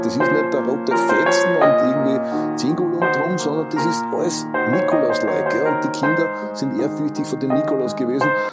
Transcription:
0.00 1.58 A#2 medium
0.00 0.19 F3 soft
0.00 0.57 A#3 soft
0.00 0.22 C#5 medium
0.20 0.53 F3 soft
0.20 0.54 C#4 soft
0.20 0.54 F4 soft
0.20 0.92 C5 medium
0.57 1.13 A#3 soft
0.91 1.24 F3 soft
0.91 1.24 C#4 soft
0.91 1.24 F4 soft
0.91 1.09 A#4 medium
1.09 1.27 C5 medium
1.26 1.61 F3 medium
1.26 1.61 C#5 loud
1.61 3.75 A#2 medium
1.61 3.03 D#5 loud
1.96 2.53 A#3 soft
2.31 2.63 D#3 soft
2.31 2.63 D#4 soft
2.31 2.63 F#4 soft
2.68 3.00 D#3 soft
3.02 3.36 D#3 soft
3.02 3.36 D#4 soft
3.02 3.36 F#4 soft
3.02 3.78 C5 medium
3.39 4.01 A#3 soft
3.76 6.01 A#2 medium
3.76 4.54 A#4 medium
4.17 4.54 D#3 soft
4.54 4.89 D#3 soft
4.54 4.89 D#4 soft
4.54 4.89 F#4 soft
4.54 4.73 C5 medium
4.73 4.92 C#5 medium
4.92 5.52 A#3 soft
4.92 5.10 D#5 medium
5.10 5.29 C5 medium
5.27 5.63 D#3 soft
5.27 5.64 D#4 soft
5.27 5.64 F#4 soft
5.27 5.47 C#5 medium
5.46 5.66 C5 medium
5.65 6.05 D#3 soft
5.65 6.04 A#4 medium
6.03 8.17 G#2 soft
6.03 7.50 C5 medium
6.42 7.00 G#3 soft
6.78 7.11 D#3 soft
6.78 7.12 D#4 soft
6.78 7.12 G#4 soft
7.16 7.50 D#3 soft
7.50 7.83 D#3 soft
7.50 7.83 D#4 soft
7.50 7.84 G#4 soft
7.50 8.21 D#5 medium
7.85 8.42 G#3 soft
8.21 8.49 G#2 soft
8.21 8.49 C5 medium

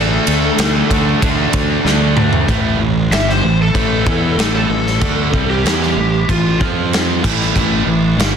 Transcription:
0.00 0.18 A1 loud
0.00 0.56 D3 loud
0.00 0.57 A3 loud
0.00 0.58 D4 loud
0.00 1.19 A4 medium
0.27 0.50 D2 medium
0.27 ride medium
0.57 0.81 D2 loud
0.57 0.88 D3 medium
0.57 0.88 A3 loud
0.57 0.88 D4 loud
0.57 snare loud
0.57 ride loud
0.89 1.12 D2 medium
0.89 1.19 D3 loud
0.89 1.20 A3 loud
0.89 1.21 D4 loud
0.89 kick medium
0.89 ride medium
1.21 1.44 D2 loud
1.21 1.83 D3 medium
1.21 1.84 A3 medium
1.21 1.84 D4 loud
1.21 kick loud
1.21 ride loud
1.53 1.76 D2 medium
1.53 kick medium
1.53 ride medium
1.84 2.29 D2 medium
1.84 2.15 D3 medium
1.84 2.15 A3 loud
1.84 2.16 D4 loud
1.84 snare medium
2.16 2.46 D3 medium
2.16 2.46 A3 loud
2.16 2.47 D4 loud
2.16 mid tom loud
2.33 floor tom loud
2.47 2.78 A1 loud
2.47 2.78 A2 loud
2.47 2.79 E3 loud
2.47 2.79 A3 loud
2.47 kick loud
2.47 crash medium
2.79 3.09 A1 medium
2.79 3.05 A2 medium
2.79 3.05 E3 medium
3.10 3.41 G1 loud
3.10 3.42 G2 loud
3.10 3.42 D3 medium
3.10 3.42 G3 loud
3.10 3.28 E5 medium
3.10 snare loud
3.10 crash medium
3.30 3.60 C5 loud
3.30 snare soft
3.43 3.73 A1 medium
3.43 3.69 A2 medium
3.43 3.69 E3 medium
3.62 4.53 A4 medium
3.74 4.04 A1 medium
3.74 4.05 A2 medium
3.74 4.05 E3 medium
3.74 4.06 A3 medium
3.74 kick medium
3.74 crash medium
4.06 4.36 E2 medium
4.06 4.36 E3 medium
4.06 4.37 B3 loud
4.06 4.37 E4 medium
4.06 kick loud
4.37 4.68 A1 loud
4.37 4.68 A2 loud
4.37 4.68 E3 loud
4.37 4.69 A3 loud
4.37 snare loud
4.37 crash medium
4.56 5.48 A4 medium
4.69 4.99 A1 medium
4.69 4.95 A2 medium
4.69 4.95 E3 medium
4.87 snare soft
5.00 5.31 D2 loud
5.00 5.32 D3 loud
5.00 5.32 A3 loud
5.00 5.33 D4 loud
5.00 kick loud
5.00 crash medium
5.32 5.63 C2 loud
5.32 5.64 C3 medium
5.32 5.64 G3 medium
5.32 5.64 C4 loud
5.32 kick loud
5.50 6.27 G4 medium
5.64 5.94 E2 medium
5.64 5.96 E3 loud
5.64 5.96 B3 loud
5.64 5.96 E4 loud
5.64 snare loud
5.64 crash medium
5.83 snare soft
5.96 6.26 A1 medium
5.96 6.22 A2 medium
5.96 6.22 E3 medium
6.28 6.59 A1 medium
6.28 6.54 A2 medium
6.28 6.54 E3 medium
6.28 6.60 F4 loud
6.28 kick medium
6.28 crash medium
6.58 7.20 F2 medium
6.58 7.22 F3 medium
6.58 7.22 C4 medium
6.58 7.22 F4 loud
6.58 kick loud
6.93 snare loud
6.93 crash medium
7.23 7.54 A1 medium
7.23 7.54 A2 loud
7.23 7.54 E3 loud
7.23 7.54 A3 medium
7.23 kick loud
7.23 crash loud
7.42 snare soft
7.55 7.85 A1 loud
7.55 7.85 A2 loud
7.55 7.85 E3 loud
7.55 7.87 A3 loud
7.55 kick medium
7.55 crash medium
7.86 8.16 A1 medium
7.86 8.12 A2 medium
7.86 8.12 E3 medium
8.17 8.37 G1 loud
8.17 8.37 G2 medium
8.17 8.37 D3 loud
8.17 8.37 G3 loud
8.17 snare loud
8.17 crash medium

